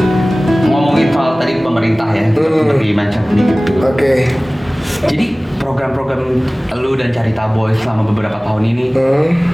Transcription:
Already playing: B2 F#3 D#4
0.00 F#4
0.31 D#4
0.48 E4
0.63 D#4
0.89 E3 G#3
0.95 B3 E4
3.12 E2
3.30 G#3
3.38 B3
3.48 E4
3.57 G#4

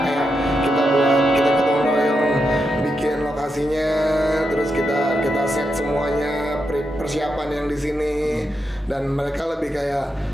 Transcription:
Already playing: A2 C4 E4 C5 G5
0.15 A#2 C#4 E4 C#5 F#5
1.83 B2 A3 D#4 D#5
3.86 E2 G#3 E4 B4 E5

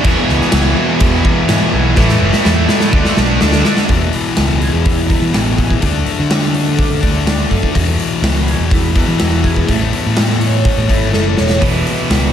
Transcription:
0.01 E2 B2 E3 E4 G#5, kick, crash
0.05 E3 G#4 B4
0.29 C#2, snare
0.41 snare
0.50 C#2 E2 B2 E3, snare, crash
0.75 E2 B2 E3
1.00 E2 B2 E3, kick, crash
1.25 kick
1.47 E2 G#2 B2 E3, snare, crash
1.71 B1 E2 B2 E3
1.95 A1 A2 E3 A3 C#5 A5, kick, snare
2.09 snare
2.21 F#1
2.33 snare
2.44 E2 A2 E3 A3, snare
2.68 A2 E3 A3, snare
2.80 snare
2.92 D2 D3 A3 D4 F#4, kick
2.96 D5
3.05 snare
3.17 B1, snare
3.41 D2 D3 A3 D4, snare
3.52 snare
3.64 D3 A3 D4, snare
3.77 snare
3.87 E2 B2 E3, kick, open hi-hat
4.13 E3, open hi-hat
4.37 C#2 B3, snare, open hi-hat
4.61 G#4, open hi-hat
4.74 E2
4.83 E4, kick, open hi-hat
5.07 B2 E3 B3, kick, open hi-hat
5.11 E2
5.22 E3
5.33 A1 E2 B2 E3 E4, snare, open hi-hat
5.57 G#4, kick, open hi-hat
5.70 kick
5.80 D2 D3 A3, kick, open hi-hat
5.84 D4
6.03 F#3, open hi-hat
6.20 D3
6.29 A3, snare, open hi-hat
6.42 snare
6.54 A4, open hi-hat
6.78 D4, kick, open hi-hat
6.90 D3
7.01 D2 D3 A3 D4, kick, open hi-hat
7.25 D3 A3 D4, snare, open hi-hat
7.50 F#2 A4, kick, open hi-hat
7.63 kick
7.73 E2 B2 E3, kick, open hi-hat
7.98 E3, open hi-hat
8.22 C#2 B3, snare, open hi-hat
8.35 snare
8.47 G#4, open hi-hat
8.59 E2
8.71 E4, kick, open hi-hat
8.94 E2 B2 E3 B3, kick, open hi-hat
9.08 E3
9.19 E2 B2 E3 E4, snare, open hi-hat
9.43 G#4, kick, open hi-hat
9.56 kick
9.67 A1 A2 E3 A3, kick, open hi-hat
9.92 B3, open hi-hat
10.06 A2
10.17 E4, snare, open hi-hat
10.29 snare
10.40 C#5, open hi-hat
10.64 A4, kick, open hi-hat
10.77 A2
10.88 G#1 A2 E3 A3 E4, kick, open hi-hat
11.10 F#1 A2 E3 A3 A4, snare
11.37 E1 C#5, snare
11.50 snare
11.59 E1 E2 B2 E3, kick, open hi-hat
11.85 E3, open hi-hat
12.09 C#2 B3, snare, open hi-hat

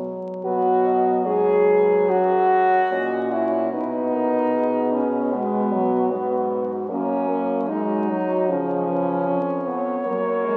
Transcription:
Already playing: F#3
0.44 B2 F#3 F#4 B4
0.87 D#5
1.26 G#2 G#4 C#5
1.69 B4
2.09 F#2 F#4 C#5
2.92 A#2 C#4 D#5
3.32 E4 C#5
3.72 B2 B3 D#4 B4
4.14 A#4
4.55 G#4
4.93 C#4
5.32 G#3 B3 F#4
5.72 F#3
6.11 G#2 B3
6.89 F#2 A#3 C#4 A#4
7.28 A#3
7.67 G#3 D#4 F#4
8.09 F#3
8.49 C#3 F3 C#4 G#4
8.89 B4
9.28 F2 C#5
9.67 B3
10.05 F#2 F#3 A#3
10.45 G#3

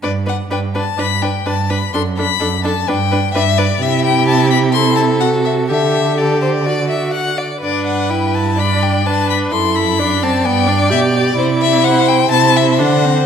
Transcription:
0.02 G2 D4 B4 D5
0.26 D4 B4 F#5
0.50 G2 D4 B4 G5
0.75 D4 B4 A5
0.98 G2 D4 B4 B5
1.22 D4 B4 G5
1.46 G2 D4 B4 A5
1.70 D4 B4 B5
1.93 F#2 D4 A4 C6
2.17 D4 A4 B5
2.40 F#2 D4 A4
2.64 D4 A4 A5
2.88 G2 D4 B4 G5
3.12 D4 B4
3.34 G2 D4 B4 E5
3.58 D4 B4 D5
3.81 C3 E4 G4 E5
4.05 G5
4.28 A5
4.50 B5
4.73 E4 A4 C6
4.97 A5
5.20 F#4 F#5
5.45 E5
5.68 D3 G4 A4 E5
6.16 G4 A4 D5
6.42 C5
6.66 F#4 D5
6.90 E5
7.14 F#5
7.38 D5
7.62 G2 D4 B4 D5
7.87 F#5
8.10 E4 G5
8.35 A5
8.58 D4 D5 B5
8.83 G5
9.06 D4 B4 A5
9.30 B5
9.52 F#2 E4 A4 C6
9.76 B5
9.99 D4 D5
10.23 C4 A5
10.45 G2 B3 G5
10.68 D4
10.90 B2 G4 E5
11.16 D5
11.37 C3 E4 C5
11.62 E5
11.84 C5 F#5
12.08 G5
12.30 C3 E4 C5 A5
12.56 E5
12.79 D3 D4 F#5
13.05 C4

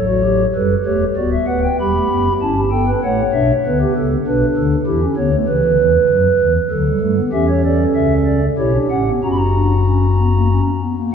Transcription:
Already playing: A1 A2 F#3 C#5
0.09 F#4
0.24 G4
0.55 F#1 F#2 G3 A4 B4
0.85 E1 E2 A3 G4 C#5
1.16 D1 D2 B3 F#4 D5
1.32 E5
1.47 D1 D2 B4 F#5
1.63 G5
1.79 E1 E2 G3 G4 B5
1.94 A3
2.10 F#1 F#2 B3
2.41 G1 G2 C#4 E4 A5
2.57 G4
2.71 B3 A4 G5
2.87 B4
3.03 A1 A2 A3 C#5 F#5
3.33 B1 B2 D4 E5
3.66 D2 D3 B3 B4
3.81 G4
3.96 C#2 C#3 A4
4.27 B1 B2 D4 B4
4.56 D2 D3 A4
4.86 E2 E3 E4 G4
5.02 C#4
5.16 D2 D3 B3 C#5
5.33 A3
5.48 C#2 C#3 E3 B4
5.64 D2 D3
5.78 E2 E3
6.09 F#2 F#3
6.39 E2 E3
6.70 D2 D3 F#3 A4
6.86 G3
7.00 G2 G3 A3
7.17 B3
7.32 E2 E3 C#4 G4 E5
7.48 C#5
7.65 A4 D5
7.95 C#2 C#3 E5
8.26 D5
8.58 B1 B2 E4 G4 C#5
8.75 D4
8.90 A1 A2 C#4 F#5
9.08 B3
9.23 F#1 F#2 C#4 F#4 A#5
9.32 B5
9.38 A#5
9.55 D4
9.87 C#4
10.19 B3
10.35 A#3
10.51 C#4
10.82 B3
10.98 A#3

